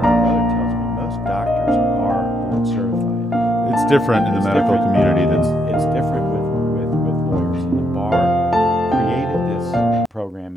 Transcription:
0.02 A#1 A#2 D5 F5 A#5
1.26 F5
1.46 D#5
1.67 A#3 C4 D4 F5
2.10 G5
2.51 A#2
2.93 F3
3.32 A#3 F5
3.73 D4 A5
4.14 F3 G5
4.55 A#3 F5
4.95 D#2 G4 D#5
5.35 A#2 D#5
5.74 D#3 A#4 F5
6.15 G3
6.53 A#2
6.93 D#3
7.32 F2
7.72 C3
8.12 F3 F5
8.53 A3 A5
8.92 C3 G5
9.34 F3
9.74 A#2 D5 F5

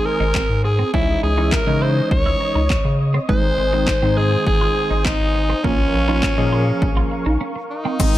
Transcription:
Already playing: D#3 G#3 C4 D#4 C5 G#5 D#6
0.06 A#4, muted clean electric guitar stroke
0.20 G#1 D#4
0.34 C4, kick, snare, clap
0.50 G#2
0.64 G#4, muted clean electric guitar stroke
0.79 C4
0.93 C#2 E3 G#3 C#4 D#4 E4 C#5 D#5, kick
1.23 C#2 G#4, muted clean electric guitar stroke
1.38 E3 G#3 C#4 D#4 E4
1.52 A#4, muted clean electric guitar stroke, kick, snare, clap
1.67 C#3 E3 G#3 C#4 D#4
1.82 E4 C5
2.11 C#2 C#5, kick
2.26 E4
2.41 muted clean electric guitar stroke
2.55 C#2 D#4
2.70 C#4, kick, snare, clap
2.85 C#3, muted clean electric guitar stroke
3.14 C4
3.29 G#1 D#3 G#3 C4 D#4 C5, kick
3.58 G#1, muted clean electric guitar stroke
3.73 D#3 G#3 C4 D#4
3.87 muted clean electric guitar stroke, kick, snare, clap
4.02 G#2 D#3 G#3 C4 D#4
4.17 D#4 G#4
4.47 G#1 G#4, kick
4.61 F4
4.76 muted clean electric guitar stroke
4.91 G#1 D#4
5.05 C4 D#4, kick, snare, clap
5.20 G#1
5.35 muted clean electric guitar stroke
5.50 C4
5.64 A#1 F3 A#3 C#4 F4, kick
5.94 A#1, muted clean electric guitar stroke
6.08 F3 A#3 C#4 D#4 F4
6.23 muted clean electric guitar stroke, kick, snare, clap
6.38 A#2 F3 A#3 C#4 D#4 G#4
6.53 F4
6.82 A#1, kick
6.97 F4
7.11 muted clean electric guitar stroke
7.26 A#1 D#4
7.41 C#4
7.56 muted clean electric guitar stroke
7.70 D#4
7.85 C4
7.99 G#1 D#3 G#3 C4 D#4, kick, closed hi-hat, crash, shaker
8.14 closed hi-hat, shaker

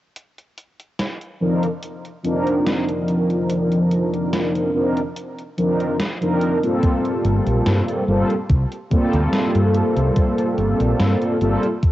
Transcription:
0.16 closed hi-hat
0.38 closed hi-hat
0.58 closed hi-hat
0.80 closed hi-hat
0.99 snare, closed hi-hat
1.21 closed hi-hat
1.40 F3 C4 D4 D#4 A#4
1.63 closed hi-hat
1.83 closed hi-hat
2.05 closed hi-hat
2.23 F3 C4 D4 D#4 A#4, closed hi-hat
2.47 closed hi-hat
2.66 snare, closed hi-hat
2.88 closed hi-hat
3.08 closed hi-hat
3.30 closed hi-hat
3.50 closed hi-hat
3.72 closed hi-hat
3.91 closed hi-hat
4.14 closed hi-hat
4.33 snare, closed hi-hat
4.55 closed hi-hat
4.73 F3 C4 D4 D#4 A#4
4.97 closed hi-hat
5.16 closed hi-hat
5.39 closed hi-hat
5.57 F3 C4 D4 D#4 A#4, closed hi-hat
5.80 closed hi-hat
6.00 snare, closed hi-hat
6.20 F3 C4 D4 D#4 A#4, closed hi-hat
6.41 closed hi-hat
6.62 G3 A#3 C4 F4 A4, closed hi-hat
6.83 kick, closed hi-hat
7.05 closed hi-hat
7.25 G1, closed hi-hat
7.47 A#1, closed hi-hat
7.66 G2, snare, closed hi-hat
7.88 closed hi-hat
8.07 G1 G3 A#3 C4 F4 A4
8.30 closed hi-hat
8.50 C2, kick, closed hi-hat
8.72 closed hi-hat
8.90 G3 A#3 C4 F4 A4, kick, closed hi-hat
9.13 D2, closed hi-hat
9.33 snare, closed hi-hat
9.55 G2, closed hi-hat
9.74 closed hi-hat
9.96 C2, closed hi-hat
10.16 kick, closed hi-hat
10.38 closed hi-hat
10.58 G1, closed hi-hat
10.80 A#1, closed hi-hat
11.00 G2, snare, closed hi-hat
11.22 closed hi-hat
11.41 G1 G3 A#3 C4 F4 A4, closed hi-hat
11.63 closed hi-hat
11.83 kick, closed hi-hat

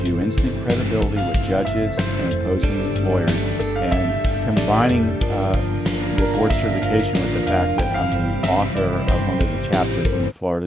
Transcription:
Already playing: G1 G2 C3 E3 A3 C4 E4 A4 C5
0.05 closed hi-hat
0.38 G1, kick, closed hi-hat
0.70 G1, snare, closed hi-hat
1.01 G1 A4, kick, closed hi-hat
1.16 F5, closed hi-hat
1.34 G1, kick, closed hi-hat
1.65 G1 E5, closed hi-hat
1.97 G1 C4 E4 A4 C5, snare, closed hi-hat
2.31 F1, closed hi-hat
2.63 G1 G2 D3 G3 D4 G4 A4 D5, kick, closed hi-hat
2.96 G1 G3, closed hi-hat
3.28 G1 A3, snare, closed hi-hat
3.59 G1 D4 A4, closed hi-hat
3.76 F5
3.91 G1 A3 E5, kick, closed hi-hat
4.24 G1 G3, kick, closed hi-hat
4.56 A1 A3 D4 G4 A4 D5, snare, closed hi-hat
4.89 F1 G3, closed hi-hat
5.21 G1 G2 F3 A#3 D4 F4 A#4 D5, kick, closed hi-hat
5.54 G1 F3, kick, closed hi-hat
5.85 G1 A#3, snare, closed hi-hat
6.17 G1 D4 A#4, kick, closed hi-hat
6.34 F5, closed hi-hat
6.50 G1 A#3 E5, kick, closed hi-hat
6.82 G1 F3 F5, closed hi-hat
6.99 closed hi-hat
7.14 A1 A#3 D4 F4 A#4 D5, snare, closed hi-hat
7.47 F1 F3 F5, closed hi-hat
7.78 G1 G2 C3 E3 G3 C4 E4 G4 C5 G5, kick, closed hi-hat
7.94 F5
8.11 G1 G3, closed hi-hat
8.43 G1 C4 E5, snare, closed hi-hat
8.75 G1 E4 D5, closed hi-hat
9.07 G1 C4 C5, kick, closed hi-hat
9.40 G1 G3, kick, closed hi-hat
9.72 A1 C4 E4 G4 C5, snare, closed hi-hat
10.05 G1 G2 C3 G3 A3 C4 E4 A4 A#4, kick, closed hi-hat
10.12 C5

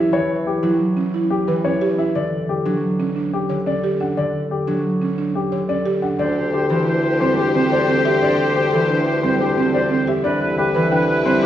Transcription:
Already playing: E3 F#3 E4 E5
0.12 E3 C#5
0.47 G4
0.63 F#3 E4
0.97 C#4
1.14 E4
1.30 G4
1.47 E3 B4
1.65 C#4 C#5
1.81 G4
1.98 E4 E5
2.15 D3 D5
2.49 G4
2.66 F#3 D4
3.00 C#4
3.16 D4
3.33 G4
3.49 D3 C#5
3.66 C#4 D5
3.84 G4
4.00 D4 F#5
4.17 D3 D5
4.51 G4
4.67 F#3 D4
5.01 C#4
5.18 D4
5.35 G4
5.52 D3 C#5
5.69 C#4 D5
5.86 G4
6.02 D4 F#5
6.19 D2 D3 D4 G4 C5 D5
6.36 C5
6.53 G4 C5
6.70 E3 A4 C5
6.87 D4 C5
7.04 C5
7.20 G3 C4 C5
7.38 D4 G4 C5
7.54 D3 C4 C5
7.72 C5 D5
7.88 C4 C5
8.05 G4 C5 E5
8.22 D3 D4 C5 D5
8.39 C5
8.55 G4 C5
8.73 E3 A4 C5
8.89 D4 C5
9.06 C5
9.23 G3 C4 C5
9.40 D4 G4 C5
9.57 D3 C4 C5
9.74 C5 D5
9.91 C4 C5
10.07 G4 E5
10.24 C2 D3 D4 E4 B4 D5
10.41 B4
10.57 G4 B4
10.75 E3 B4
10.92 D4 B4 G5
11.09 B4
11.26 G3 C4 B4 C5

